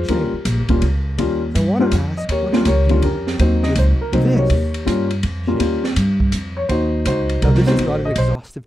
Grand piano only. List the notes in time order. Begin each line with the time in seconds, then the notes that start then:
0.09 G3 A#3 C#4 F4 G4 A#4
0.69 G3 A#3 C#4 F4
1.18 G3 A#3 C#4 F4
1.79 G3 A#3 C#4 F4
2.17 D#5
2.30 G4 A#4 C#5
2.53 G3 A#3 C#4 F4
2.67 G4 A#4 C#5
2.89 G3 A#3 C#4 F4
3.03 C#4 G4 A#4
3.39 F#3 A#3 C4 D#4 F#4 C5
3.64 D#5
3.79 C5
4.01 A#4
4.13 F#3 A#3 C4 D#4 C5
4.36 G4 A#4 C#5
4.85 G3 A#3 C#4 F4
5.47 G3 A#3 C#4 F4
5.60 G3 A#3 C#4 F4
6.57 C#5
6.69 D#4 F#4 C5
7.07 D#4 F#4 C5
7.43 A#4
7.67 B3 C4 D#4 F#4 C5
8.05 D#5
8.18 C5